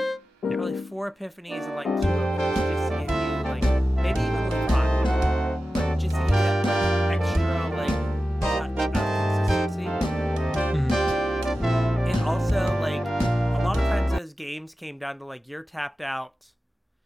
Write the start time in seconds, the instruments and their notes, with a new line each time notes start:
Already playing: alto saxophone C5
0.43 grand piano G3 A#3 C4 D#4 A#4
1.49 trumpet section A#3 D#4 F#4 D5, trombone section D4
1.84 grand piano G3 C4 D4 F4 G4, trombone section A3 C4 D#4, trumpet section C4 F#4 A4 D#5
2.01 upright bass F2, trombone section D3 G3 A3 C4 D4 F4 G4, trumpet section D4 A4 C5 G5, kick, ride
2.36 trombone section C4 D4 G4, trumpet section D4 A4 C5 G5
2.56 upright bass E2, kick, snare, hi-hat pedal, ride
2.89 trombone section D3 A3 D4, trumpet section C4 G4 A4 D5
3.07 upright bass D2, trumpet section C4 F4 A4 E5, trombone section E4, kick, ride
3.43 trombone section D3 A3 D4, trumpet section C4 G4 A4 D5
3.61 upright bass C2, trombone section D3 A3 D4, trumpet section C4 G4 A4 D5, kick, snare, hi-hat pedal, ride
3.96 trumpet section C4 F4 A4 E5, trombone section E4
4.14 upright bass A1, trombone section C3 C4 D#4 G4, trumpet section D#4 A4 C5 G5, kick, ride
4.50 trombone section C4 D#4 G4, trumpet section D#4 A4 C5 G5, ride
4.67 upright bass C2, trombone section C3 D#3 A3, trumpet section G4 C5 D#5 A5, kick, snare, hi-hat pedal, ride
5.03 trombone section A3 C4 F#4, trumpet section D#4 A4 C5 F#5, snare
5.22 upright bass D2, trombone section D3 F#3 C4, kick, ride
5.75 upright bass D#2, trombone section F#3 A3 D4, trumpet section C4 F#4 A4 D5, kick, snare, hi-hat pedal, ride
6.10 trombone section A3 C4 D#4, trumpet section C4 F#4 A4 D#5, ride
6.27 upright bass G2, trombone section A#2 G3 A#3 D4 F4 G4, trumpet section F4 A#4 D5, kick, ride
6.31 trumpet section G5
6.63 trombone section A#3 D4 G4, trumpet section F4 A#4 D5 G5, snare, ride
6.81 upright bass F2, hi-hat pedal
7.17 trombone section F3 A#3 D4, trumpet section A#3 F4 A4 D5
7.35 upright bass E2, trumpet section C4 F4 A4 E5, trombone section E4, kick, ride
7.70 trombone section F3 A#3 D4, trumpet section A#3 F4 A4 D5
7.88 upright bass D2, kick, snare, hi-hat pedal, ride
8.41 upright bass C2, trombone section D#3 G3 A#3 C4, trumpet section G4 C5 D#5 A#5, kick, ride
8.76 trombone section A#3 D#4 G4, trumpet section D#4 A#4 C5 G5
8.93 upright bass G2, trombone section A#2 D#3 A3, trumpet section G4 C5 D#5 A5, kick, snare, hi-hat pedal, ride
9.48 upright bass F2, trombone section A3 C4 D4 D#4 G4, trumpet section D#4 A4 C5 G5, kick, ride
9.83 trombone section A3 C4 F4, trumpet section D#4 A4 C5 F5
10.01 upright bass D#2, trombone section D#3 A3 D4, trumpet section C4 G4 A4 D5, kick, snare, hi-hat pedal, ride
10.36 trombone section A3 C4 D#4, trumpet section C4 G4 A4 D#5, ride
10.54 upright bass D2, trombone section D3 G3 A#3 C4 D4 G4, trumpet section F4 C5 D5 G5, kick, ride
10.89 trombone section G3 D4 G4, trumpet section F4 C5 D5 G5, snare, ride
11.07 upright bass C2, hi-hat pedal
11.42 trombone section F3 G3 D4, trumpet section C4 F4 G4 D5, ride
11.60 upright bass A#1, trumpet section C4 F4 A4 E5, trombone section E4, kick
11.97 trombone section F3 G3 D4, trumpet section C4 F4 G4 D5
12.13 upright bass A1, trombone section F3 G3 C4, trumpet section G3 D4 F4 C5, kick, snare, hi-hat pedal, ride
12.49 trombone section F3 A#3 D4, trumpet section A#3 F4 G4 D5, kick, ride
12.67 upright bass G1, trombone section G3 A#3 F4, kick, ride
13.03 trombone section A#3 D4 F4, trumpet section D4 G4 A#4 F5
13.20 upright bass A#1, kick, snare, hi-hat pedal, ride
13.57 trombone section A#3 D4 F4, trumpet section D4 G4 A#4 F5
13.74 upright bass C2, trombone section C#3 G3 A#3 C4 E4, trumpet section C#4 G4 A#4 E5, kick, ride
14.10 trombone section A#3 E4 G4, trumpet section E4 A#4 C#5 G5